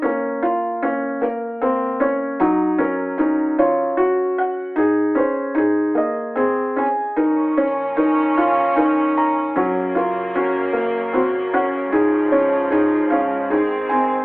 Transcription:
0.02 A#3 C#4
0.43 F4
0.83 A#3 C#4
1.22 A#3 A#4
1.62 A#3 C4
2.00 C#4 C#5
2.40 F#3 D#4
2.78 C#4 A#4
3.18 C#4 D#4
3.59 F4 C#5
3.97 F#4
4.38 F#5
4.76 D#4 G#4
5.15 C#4 C5
5.55 D#4 G#4
5.95 A#3 D#5
6.36 C4 G#4
6.76 C#4 G#5
7.16 A#2 F3 C#4 D#4 A#4
7.57 C#4 C#5
7.97 D#4 A#4
8.37 F4 F5
8.76 D#4 A#4
9.18 A#5
9.56 F#2 C#3 F#3 A#3 C#4
9.95 F4 A#4
10.35 C#4 F#4
10.73 A#3
11.13 C4 F#4
11.53 C#4 F#5
11.92 G#2 F3 D#4 G#4
12.32 C#4 C#5
12.70 D#4 G#4
13.10 C#4 F5
13.50 D#3 C4 D#4 G#4
13.89 C4 G#5

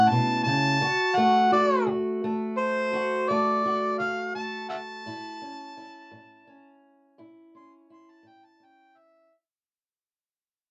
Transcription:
Already playing: C#4 E4 F#5
0.09 B2 A5
0.44 C#3 A5
0.81 D2 F#4
1.16 A3 F#5
1.52 F#4 D5
1.87 D2
2.24 A3
2.58 C5
2.93 D2 F#4
3.29 A3 D5
3.66 F#4
3.98 D2 F5
4.35 A3 A5
4.69 E5 F#5 A5
5.06 A2 E4
5.42 C#4
5.77 E4
6.12 A2
6.47 C#4
7.18 A2 E4
7.55 C#4 C6
7.90 E4 C6
8.11 A5
8.23 A2
8.28 G5
8.45 A5
8.60 C#4
8.65 G5
8.98 E5

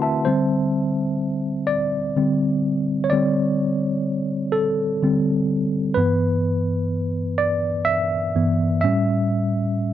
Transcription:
Already playing: D3 A3 C4 E4 F#4 A#4 B4 E5 F#5 A5 C6
0.02 E5 A5
0.25 D3 G3 C4 C5
1.67 D5
2.16 D3 G3 C4
3.04 C#5
3.10 D3 G3 C4 D5
4.52 A4
5.02 D3 G3 C4
5.94 G2 E3 B3 B4
7.38 D5
7.85 E5
8.35 G2 E3 B3
8.81 A2 G3 C#4 E5

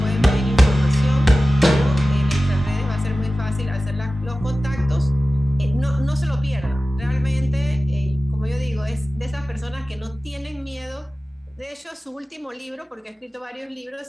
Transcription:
Already playing: G#1
0.23 C2, kick, ride
0.59 C#2, kick, ride
0.93 ride
1.27 kick, ride
1.61 snare, ride
1.97 ride
2.31 F#1, ride
2.66 G#1
4.41 B1
4.78 C#2
6.63 C2
7.02 C#2

